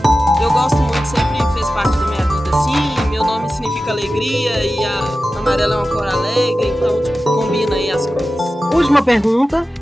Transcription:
Already playing: C5
0.04 D2 D3 F3 D4 A5 B5, kick, closed hi-hat
0.12 closed hi-hat
0.20 closed hi-hat
0.27 F3 G#5, closed hi-hat
0.35 closed hi-hat
0.42 closed hi-hat
0.50 D3 A5, closed hi-hat
0.72 D2 D3 B5, kick, closed hi-hat
0.94 C2 D3 C6, clap, closed hi-hat
1.17 A2 F3 A5, kick, clap, closed hi-hat
1.40 D2 F3 D6, kick, closed hi-hat
1.62 D3 C6, closed hi-hat
1.85 D2 D3 B5 E6, kick, closed hi-hat
2.08 F3, closed hi-hat
2.15 D2, kick, closed hi-hat
2.23 closed hi-hat
2.30 D3 D6, closed hi-hat
2.38 closed hi-hat
2.45 closed hi-hat
2.53 D3 A5 C6, closed hi-hat
2.60 closed hi-hat
2.68 closed hi-hat
2.75 D3 B5, clap, closed hi-hat
2.98 D2 F3 C6, kick, clap, closed hi-hat
3.20 F3 A5
3.43 D3
3.65 A2 E3 C4 A4 B5
3.88 C3 G#4
4.10 A2 A4
4.33 A2 B4
4.56 A2 C5
4.78 C3 A5
5.01 C3 D6
5.23 A2 C6
5.46 A2 B4 E6
5.68 C3
5.91 A2 D6
6.14 A2 A4 C6
6.36 A2 B4
6.59 C3 C5
6.81 C3 B4
7.04 A2
7.26 D3 F4 A4 B5
7.49 F3 G#4
7.72 D3 A4
7.94 D3 B4
8.16 D3 C5
8.39 F3 A5
8.62 F3 D6
8.84 D3 C6

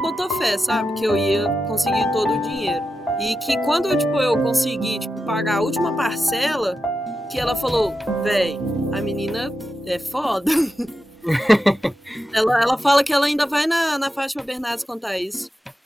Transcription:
Already playing: D3 A3 F#4 A4 A5 B5 C6 D6
0.30 F#4 C6
0.70 A3 A5
1.09 G2 D5
1.46 D3 F5
1.86 B3 G5
1.92 A5
2.01 G5
2.25 D4 A5
2.67 G5
3.07 F5
3.48 B3 E5
3.90 D3 D5
4.34 C3 C5
4.80 G3
5.26 E3
5.76 G4 A5
6.28 G5
6.84 F5
7.45 E4 E5
7.76 E5
8.07 G3 C5
8.60 C2
8.65 G2
8.71 E3
8.76 C4
8.82 G4
8.87 C5

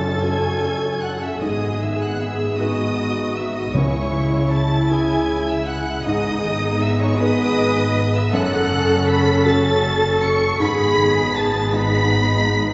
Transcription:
Already playing: F#2 C#3 C#4 A4 A5 A6
0.22 C#4 F#4 A4 G#5 G#6
0.62 A4
1.01 F#4 F#5 F#6
1.23 E5 E6
1.41 G#1 G#2 G#3 B3 G#4 D#5 D#6
1.81 D#3 E5 E6
2.01 F#5 F#6
2.20 B3 E5 E6
2.58 B3 D#4 F#4 G#4 D#5 D#6
2.97 B4
3.35 D#4 E5 E6
3.54 D#5 D#6
3.74 C#2 C#3 E4 C#5 C#6
4.12 G#3
4.51 C#4 A5 A6
4.91 C#4 E4 G#4 G#5 G#6
5.29 G#4
5.48 E5 E6
5.66 E4 F#5 F#6
6.05 G#1 G#2 B3 D#4 G#4 D#5 D#6
6.44 D#3
6.82 B3 E5 E6
7.01 C#5 C#6
7.18 B3 D#4 G#4 B4 D#6
7.22 D#5
7.58 G#4
7.95 D#4
8.15 E5 E6
8.32 F#1 F#2 C#4 A4 F#5 F#6
8.70 C#3
9.07 C#4 B5 B6
9.45 C#4 F#4 A4 A5 A6
9.82 A4
10.21 F#4 C#6 C#7
10.60 G#1 G#2 G#3 B3 G#4 B5 B6
10.97 D#3
11.36 B3 A5 A6
11.73 B3 D#4 G#4 B5 B6
12.12 G#4
12.51 D#4

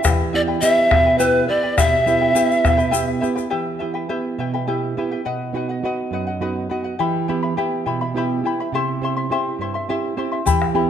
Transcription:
0.04 E3 E4 G4 B4 E5 G5, bombo rim, bombo low, shaker
0.33 B3 E4 G4 B4 D5 E5 G5
0.47 E4 B4 G5
0.61 B3 E4 G4 B4 E5 G5, shaker
0.90 B2 E4 B4 E5 G5, bombo rim, bombo low
1.05 E4 B4 G5, bombo rim
1.18 B3 E4 G4 B4 E5 G5, shaker
1.48 B3 E4 G4 B4 D5 E5 G5
1.63 E4 B4 G5
1.77 B2 E4 G4 B4 E5 G5, bombo rim, bombo low, shaker
2.06 B3 E4 G4 B4 E5 G5, shaker
2.21 E4 B4 G5, bombo rim
2.35 B3 E4 G4 B4 E5 G5, shaker
2.51 shaker
2.64 B2 E4 B4 E5 G5, bombo rim, bombo low, shaker
2.77 E4 B4 G5, shaker
2.91 B3 E4 G4 B4 E5 G5, bombo rim, shaker
3.08 bombo rim
3.21 B3 E4 G4 B4 E5 G5, shaker
3.36 E4 B4 G5, bombo rim, shaker
3.50 E3 E4 G4 B4 E5 G5
3.79 B3 E4 G4 B4 E5 G5
3.94 E4 B4 G5
4.09 B3 E4 G4 B4 E5 G5
4.38 B2 E4 B4 E5 G5
4.54 E4 B4 G5
4.67 B3 E4 G4 B4 E5 G5
4.97 B3 E4 G4 B4 E5 G5
5.11 E4 B4 G5
5.25 B2 B4 D#5 F#5
5.53 B3 D#4 F#4 B4 D#5 F#5
5.69 D#5 F#5
5.83 B3 D#4 F#4 B4 D#5 F#5
6.11 F#2 B4 D#5 F#5
6.27 D#5 F#5
6.41 B3 D#4 F#4 B4 D#5 F#5
6.70 B3 D#4 F#4 B4 D#5 F#5
6.84 D#5 F#5
6.99 E3 E4 G4 E5 G5 B5
7.28 B3 E4 G4 E5 G5 B5
7.43 E4 E5 B5
7.57 B3 E4 G4 E5 G5 B5
7.86 B2 E4 E5 G5 B5
8.01 E4 E5 B5
8.14 B3 E4 G4 E5 G5 B5
8.43 B3 E4 G4 E5 G5 B5
8.60 E4 E5 B5
8.72 C3 E4 G4 C5 E5 C6
9.02 C4 E4 G4 C5 E5 C6
9.17 E4 E5 C6
9.30 C4 E4 G4 C5 E5 C6
9.59 G2 E4 C5 E5 C6
9.74 E4 E5 C6
9.89 C4 E4 G4 C5 E5 C6
10.17 C4 E4 G4 C5 E5 C6
10.32 E4 E5 C6
10.46 E3 E4 G4 E5 G5 B5, bombo low, shaker
10.62 bombo rim
10.74 B3 E4 G4 E5 G5 B5

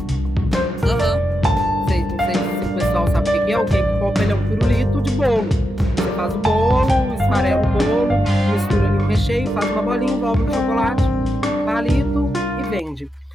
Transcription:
Already playing: C3 G3 D4 F4 A5
0.09 C2, closed hi-hat
0.37 kick
0.53 C5, snare, closed hi-hat
0.83 A#1 A#4, kick
0.99 F1 D5, closed hi-hat
1.42 G1 G3 D4 F4 A4 A#4 C5 A5, kick, closed hi-hat
1.88 kick, closed hi-hat
2.19 F5, muted fingered electric bass stroke, snare
2.34 G3 D4 F4 A4 A#4 D5, snare, closed hi-hat
2.66 muted fingered electric bass stroke
2.80 A#1 D5, closed hi-hat
3.07 kick
3.26 D5, closed hi-hat
3.55 C5, muted fingered electric bass stroke
3.71 A1 D5, kick, closed hi-hat
4.16 G1, snare, closed hi-hat
4.61 G1 G3 F4 A4 A#4 C5, kick, closed hi-hat
5.07 closed hi-hat
5.36 snare
5.51 kick, closed hi-hat
5.80 muted fingered electric bass stroke, kick, snare
5.97 G3 F4 A4 A#4 D5, snare, closed hi-hat
6.28 muted fingered electric bass stroke
6.44 F1 A5, closed hi-hat
6.71 kick, snare
6.88 G5, kick, closed hi-hat
7.20 G1 F5
7.29 B3
7.34 F1 C4, closed hi-hat
7.50 D#5
7.63 A1 F3 C4 D4 F4, kick
7.79 D4 D5, muted fingered electric bass stroke, snare, closed hi-hat
8.10 G1 F5
8.25 G2 F3 C4 D4 F4, open hi-hat
8.70 G1 G3 D4 F4 A4 A#4 C5, kick, closed hi-hat
9.00 cross-stick
9.15 kick, closed hi-hat
9.44 G3 D4 F4 A4 A#4 D5, closed hi-hat
9.61 D4, cross-stick, closed hi-hat
9.88 G3 D4 F4 A4 A#4 D5
10.08 closed hi-hat
10.34 kick, cross-stick
10.47 D4
10.53 C4, closed hi-hat
10.83 muted fingered electric bass stroke
10.98 A1 C4, kick, closed hi-hat
11.26 closed hi-hat
11.43 D4, cross-stick, closed hi-hat
11.88 C2 C3 G3 D4 D#4 A#4, kick, closed hi-hat
11.97 F4
12.35 F4, closed hi-hat
12.64 cross-stick

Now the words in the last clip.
Aham. Uhum. Não sei se o pessoal sabe o que é. O cake pop ele é um pirulito de bolo. Você faz o bolo, esfarela o bolo, mistura ali um recheio, faz uma bolinha, envolve no chocolate, palito e vende.